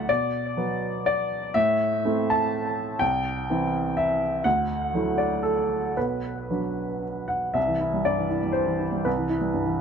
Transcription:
Already playing: D2 F#3 A3 E4 D5 E5 F#5
0.09 B2 D5
0.57 F#3 B3
1.06 D5
1.54 A2 E5
2.05 A3 C4 E4
2.30 A5
2.99 C2 G5
3.50 E3 C4 E4
3.97 E5
4.44 D2 F#5
4.94 F#3 A3 E4
5.18 D5
5.43 A4
5.97 B1 B4
6.50 F#3 B3 D4
7.28 F#5
7.54 C2 E5
7.68 E3
7.80 E4
7.94 G3
8.05 G2 D5
8.18 E3
8.30 E4
8.44 G3
8.52 C5
8.66 E3
8.80 E4
8.92 G3
9.05 C2 B4
9.17 E3
9.29 E4
9.41 G3
9.54 G2
9.66 E3

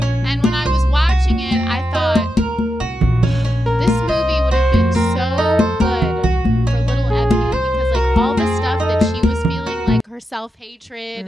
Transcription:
Already playing: A#1
0.01 C#4, high conga
0.22 high conga
0.44 F4, high conga
0.65 C2 C5, high conga
0.87 high conga
1.09 F#4, high conga
1.30 F2, high conga
1.51 C4, high conga
1.73 high conga
1.94 D#4, high conga
2.15 C5, high conga
2.37 D#2 A#4, high conga
2.59 high conga
2.80 C2 F#4
3.01 A#1, low conga
3.23 C#4, low conga
3.45 C#4, high conga
3.66 A#4, high conga
3.87 F4, high conga
4.08 C2 C5 D#5, high conga
4.31 high conga
4.51 F#4 C5, high conga
4.73 F2, high conga
4.95 C4 A#4, high conga
5.16 C5, high conga
5.38 D#4 A4, high conga
5.59 C5, high conga
5.80 D#2 F#4 A#4, high conga
6.02 high conga, low conga
6.23 C2 F#4, high conga, low conga
6.44 A#1, high conga
6.67 C#4
6.88 C#4, high conga
7.10 G#4, high conga
7.31 F4, high conga
7.52 C2 C5, high conga
7.74 high conga
7.95 F#4 A#4, high conga
8.15 F2, high conga
8.37 C4 G#4, high conga
8.59 A4, high conga
8.80 D#4 A4, high conga
9.01 C5, high conga
9.23 D#2 A#4, high conga
9.45 high conga, low conga
9.66 F#4, high conga
9.87 A#1, high conga

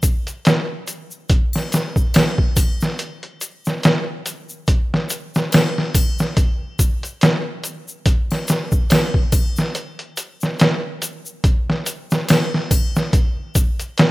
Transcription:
0.03 kick, closed hi-hat, shaker
0.27 closed hi-hat, shaker
0.45 snare, closed hi-hat, shaker
0.88 closed hi-hat, shaker
1.11 shaker
1.29 kick, closed hi-hat, shaker
1.53 snare, triangle
1.72 snare, closed hi-hat, shaker
1.96 kick, shaker
2.14 snare, closed hi-hat, triangle, shaker
2.38 kick
2.56 kick, closed hi-hat, triangle, shaker
2.81 snare, shaker
2.99 closed hi-hat, shaker
3.23 closed hi-hat
3.41 closed hi-hat, shaker
3.65 snare, shaker
3.83 snare, closed hi-hat, shaker
4.26 closed hi-hat, shaker
4.49 shaker
4.67 kick, closed hi-hat, shaker
4.94 snare
5.10 closed hi-hat, shaker
5.35 snare, shaker
5.52 snare, closed hi-hat, triangle, shaker
5.78 snare
5.94 kick, closed hi-hat, triangle, shaker
6.18 snare, shaker
6.37 kick, closed hi-hat, shaker
6.79 kick, closed hi-hat, shaker
7.03 closed hi-hat, shaker
7.21 snare, closed hi-hat, shaker
7.64 closed hi-hat, shaker
7.88 shaker
8.06 kick, closed hi-hat, shaker
8.31 snare, triangle
8.48 snare, closed hi-hat, shaker
8.72 kick, shaker
8.90 snare, closed hi-hat, triangle, shaker
9.14 kick
9.32 kick, closed hi-hat, triangle, shaker
9.56 snare, shaker
9.75 closed hi-hat, shaker
9.99 closed hi-hat
10.17 closed hi-hat, shaker
10.41 snare, shaker
10.59 snare, closed hi-hat, shaker
11.02 closed hi-hat, shaker
11.26 shaker
11.44 kick, closed hi-hat, shaker
11.70 snare
11.86 closed hi-hat, shaker
12.10 snare, shaker
12.29 snare, closed hi-hat, triangle, shaker
12.54 snare
12.71 kick, closed hi-hat, triangle, shaker
12.96 snare, shaker
13.13 kick, closed hi-hat, shaker
13.55 kick, closed hi-hat, shaker
13.79 closed hi-hat, shaker
13.98 snare, closed hi-hat, shaker

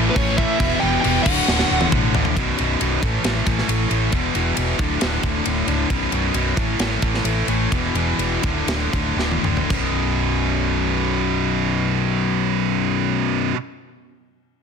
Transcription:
Already playing: A2 E3 A3
0.10 B3 B4
0.15 A1 A2 E3 A3 C#4 C#5, kick, crash
0.37 A2 E3 A3 E4 E5, kick
0.59 E1 E2 B2 E3, kick, crash
0.79 E1 E2 B2 E3 G4 G5
1.01 E1 E2 B2 E3 G4 G5, crash
1.23 D1 D2 A2 D3 F#4 F#5, kick, crash
1.48 D1 D2 A2 D3, snare
1.59 snare
1.70 D1 D2 A2 D3
1.81 high tom
1.92 A1 D2 A2 D3, kick, mid tom
2.14 D2 A2 D3, floor tom
2.25 floor tom
2.36 B0 B1 F#2 B2, kick, ride
2.58 B0 B1 F#2 B2, ride
2.79 B0 B1 F#2 B2, ride
3.02 A1 A2 E3 A3, kick, ride
3.24 A1 A2 E3 A3, snare, ride
3.46 A1 A2 E3 A3, kick, ride
3.59 snare
3.68 A1 A2 E3 A3, ride
3.90 A1 A2 E3 A3, ride
4.12 E1 E2 B2 E3, kick, ride
4.35 E1 E2 B2 E3, ride
4.57 E1 E2 B2 E3, ride
4.79 D1 D2 A2 D3, kick, ride
5.01 D1 D2 A2 D3, snare, ride
5.22 D1 D2 A2 D3, kick, ride
5.45 D1 D2 A2 D3, ride
5.67 C#1 D2 A2 D3, ride
5.89 B0 B1 F#2 B2, kick, ride
6.12 B0 B1 F#2 B2, ride
6.34 B0 B1 F#2 B2, ride
6.57 A1 A2 E3 A3, kick, ride
6.79 A1 A2 E3 A3, snare, ride
7.02 A1 A2 E3 A3, kick, ride
7.14 snare
7.24 A1 A2 E3 A3, ride
7.47 A1 A2 E3 A3, ride
7.72 E1 E2 B2 E3, kick, ride
7.94 E1 E2 B2 E3, ride
8.18 E1 E2 B2 E3, ride
8.43 D1 D2 A2 D3, kick, ride
8.67 D1 D2 A2 D3, snare, ride
8.92 D1 D2 A2 D3, kick, ride
9.16 D1 D2 A2 D3, snare
9.31 high tom
9.42 D1 D2 A2 D3, mid tom
9.57 floor tom
9.69 B0 B1 F#2, kick, splash
9.73 B2

